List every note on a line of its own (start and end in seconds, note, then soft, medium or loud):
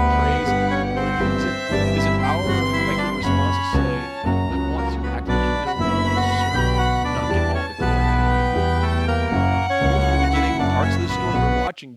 0.00 0.41 D2 loud
0.00 0.41 D2 medium
0.00 0.41 D3 medium
0.00 0.41 G3 medium
0.00 0.41 B3 medium
0.00 0.42 B3 medium
0.00 0.67 B3 medium
0.00 0.41 D4 medium
0.00 0.41 G4 medium
0.00 0.43 G4 medium
0.00 0.74 B4 loud
0.00 1.22 F#5 medium
0.43 1.17 G1 medium
0.43 1.17 G2 medium
0.43 1.16 D3 medium
0.43 1.16 G3 medium
0.43 1.16 B3 medium
0.43 1.17 B3 medium
0.43 1.16 D4 medium
0.43 1.16 G4 medium
0.43 1.18 G4 medium
0.71 0.82 C#4 medium
0.71 0.82 C#5 loud
0.96 1.67 C4 medium
0.96 1.74 C5 medium
1.19 1.41 G1 loud
1.19 1.41 G1 medium
1.19 1.41 G2 medium
1.19 1.41 E3 medium
1.19 1.41 G3 medium
1.19 1.41 C4 medium
1.19 1.42 C4 medium
1.19 1.41 E4 medium
1.19 1.41 G4 medium
1.19 1.42 G4 medium
1.19 2.20 E5 loud
1.69 2.43 G1 loud
1.69 2.43 G1 medium
1.69 2.43 G2 medium
1.69 2.42 E3 medium
1.69 2.43 G3 medium
1.69 2.42 C4 medium
1.69 2.44 C4 medium
1.69 1.83 D4 medium
1.69 2.42 E4 medium
1.69 2.42 G4 medium
1.69 1.83 D5 medium
1.74 2.44 G4 medium
1.97 2.20 E4 medium
1.97 2.23 E5 medium
2.21 2.34 G4 medium
2.21 2.34 G5 medium
2.21 3.24 C6 loud
2.45 3.19 G1 medium
2.45 3.19 G2 medium
2.45 3.18 E3 medium
2.45 3.19 G3 medium
2.45 3.18 C4 medium
2.45 3.19 C4 medium
2.45 3.19 E4 medium
2.45 2.59 F#4 medium
2.45 3.19 G4 medium
2.45 3.20 G4 medium
2.45 2.60 F#5 medium
2.72 2.96 E4 medium
2.72 2.99 E5 medium
2.98 3.09 D4 medium
2.98 3.09 D5 medium
3.22 3.44 F#1 medium
3.22 3.44 F#2 medium
3.22 3.44 C#3 medium
3.22 3.45 F#3 medium
3.22 3.44 B3 medium
3.22 3.45 B3 medium
3.22 3.44 C#4 medium
3.22 4.21 C#4 medium
3.22 3.44 F#4 medium
3.22 3.45 F#4 medium
3.22 4.22 C#5 medium
3.22 3.76 B5 medium
3.73 3.95 C#2 loud
3.73 3.95 C#2 medium
3.73 3.95 C#3 medium
3.73 3.95 F#3 medium
3.73 3.95 B3 medium
3.73 3.95 C#4 medium
3.73 3.95 F#4 medium
3.73 4.27 A5 medium
4.24 4.46 F#1 medium
4.24 4.46 F#2 medium
4.24 4.46 C#3 medium
4.24 4.46 F#3 medium
4.24 4.46 A#3 medium
4.24 4.46 C#4 medium
4.24 4.46 F#4 medium
4.24 4.47 F#4 medium
4.24 5.02 A#5 medium
4.50 5.23 C#2 medium
4.50 5.23 C#3 medium
4.50 5.23 F#3 medium
4.50 5.23 A#3 medium
4.50 5.24 A#3 medium
4.50 5.23 C#4 medium
4.50 5.23 F#4 medium
4.50 5.24 F#4 medium
4.77 4.89 A#3 medium
4.77 4.89 A#4 medium
5.03 5.15 B3 medium
5.03 5.14 B4 medium
5.26 5.48 B1 medium
5.26 5.49 B1 medium
5.26 5.48 B2 medium
5.26 5.48 D3 medium
5.26 5.49 F#3 medium
5.26 5.48 B3 medium
5.26 5.49 B3 medium
5.26 5.48 D4 medium
5.26 5.64 D4 medium
5.26 5.48 F#4 medium
5.26 5.49 F#4 medium
5.26 5.63 D5 medium
5.26 7.32 B5 loud
5.66 5.72 F#4 medium
5.66 5.72 F#5 medium
5.76 6.50 F#1 loud
5.76 6.50 F#1 medium
5.76 6.51 F#2 medium
5.76 6.49 D3 medium
5.76 6.50 F#3 medium
5.76 6.50 B3 medium
5.76 6.51 B3 medium
5.76 6.50 D4 medium
5.76 6.50 F#4 medium
5.80 6.15 E4 medium
5.80 6.51 F#4 medium
5.80 6.18 E5 medium
6.17 6.52 F#4 medium
6.17 6.55 F#5 medium
6.52 7.04 B1 medium
6.52 7.26 B1 medium
6.52 7.26 B2 medium
6.52 7.25 D3 medium
6.52 7.26 F#3 medium
6.52 7.26 B3 medium
6.52 7.26 D4 medium
6.52 7.26 F#4 medium
6.52 7.27 F#4 medium
6.52 6.78 G4 medium
6.52 6.78 G5 medium
6.78 7.02 F#4 medium
6.78 7.03 F#5 loud
7.04 7.29 D2 medium
7.04 7.51 D4 medium
7.04 7.51 D5 medium
7.12 7.18 C#2 soft
7.17 7.23 D2 soft
7.23 7.29 D#2 medium
7.29 7.51 E2 medium
7.29 7.51 E3 medium
7.29 7.51 G3 medium
7.29 7.50 B3 medium
7.29 7.51 B3 medium
7.29 7.51 E4 medium
7.29 7.51 G4 medium
7.29 8.29 A5 loud
7.54 7.66 C#4 medium
7.54 7.66 C#5 medium
7.78 8.52 B1 medium
7.78 8.52 B1 loud
7.78 8.52 B2 medium
7.78 8.51 E3 medium
7.78 8.51 G3 medium
7.78 8.52 B3 medium
7.78 8.78 B3 medium
7.78 8.52 E4 medium
7.78 8.52 G4 medium
7.78 8.53 G4 medium
7.78 8.85 B4 medium
8.30 9.27 G5 medium
8.53 9.27 E2 medium
8.53 8.54 E3 medium
8.53 9.28 E3 medium
8.53 9.27 G3 medium
8.53 9.27 B3 medium
8.53 9.28 B3 medium
8.53 9.28 E4 medium
8.53 9.28 G4 medium
8.82 9.05 A3 medium
8.82 9.05 A4 medium
9.07 9.66 A#3 medium
9.07 9.66 A#4 medium
9.30 9.52 F#1 loud
9.30 9.53 F#2 medium
9.30 9.53 C#3 medium
9.30 9.53 F#3 medium
9.30 9.52 A#3 medium
9.30 9.53 A#3 medium
9.30 9.52 E4 medium
9.30 9.53 E4 medium
9.30 9.52 F#4 medium
9.30 10.84 F#5 loud
9.70 10.17 C#4 medium
9.70 10.22 C#5 medium
9.79 10.54 C#2 medium
9.79 10.54 C#2 loud
9.79 10.54 C#3 medium
9.79 10.54 F#3 medium
9.79 10.54 A#3 medium
9.79 10.54 E4 medium
9.79 10.55 E4 medium
9.79 10.54 F#4 medium
10.22 10.28 F#4 medium
10.22 10.28 F#5 medium
10.33 10.57 E4 medium
10.33 10.57 E5 medium
10.56 11.08 F#1 medium
10.56 11.31 F#2 medium
10.56 11.30 C#3 medium
10.56 11.31 F#3 medium
10.56 11.30 A#3 medium
10.56 11.31 A#3 medium
10.56 10.83 D4 medium
10.56 11.31 E4 medium
10.56 11.31 F#4 medium
10.56 10.83 D5 medium
10.82 10.96 C#4 medium
10.82 10.96 C#5 medium
10.82 11.36 E5 medium
11.08 11.33 A1 medium
11.08 11.68 B3 medium
11.08 11.68 B4 medium
11.15 11.22 G#1 soft
11.21 11.28 A1 medium
11.27 11.34 A#1 medium
11.33 11.55 B1 medium
11.33 11.56 B1 medium
11.33 11.55 B2 medium
11.33 11.55 D3 medium
11.33 11.55 F#3 medium
11.33 11.55 B3 medium
11.33 11.56 B3 medium
11.33 11.56 D4 medium
11.33 11.55 F#4 medium
11.33 11.56 F#4 medium
11.33 11.68 F#5 medium